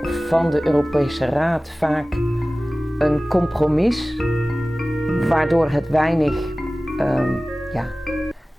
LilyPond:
<<
  \new Staff \with { instrumentName = "Clarinet" } { \time 7/8 \key bes \dorian \tempo 4 = 101 b'4 a'4 r4. | f'8. g'8. aes'4. r8 | bes'4 bes'2 r8 | r8 f'8 ges'8 ees''8 des''8 c''8 des''8 | }
  \new Staff \with { instrumentName = "Marimba" } { \time 7/8 \key bes \dorian f'8 c'8 d'8 e'4 r8 d'8 | f'8 des'8 ees'8 f'4 r8 ees'8 | f'8 des'8 ees'8 f'4 r8 ees'8 | ges'8 des'8 ees'8 f'4 r8 ees'8 | }
  \new Staff \with { instrumentName = "Upright bass" } { \clef bass \time 7/8 \key bes \dorian d,2.~ d,8 | bes,,2.~ bes,,8 | bes,,2.~ bes,,8 | ges,,2.~ ges,,8 | }
>>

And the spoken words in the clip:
van de Europese Raad vaak een compromis, waardoor het weinig, um, ja,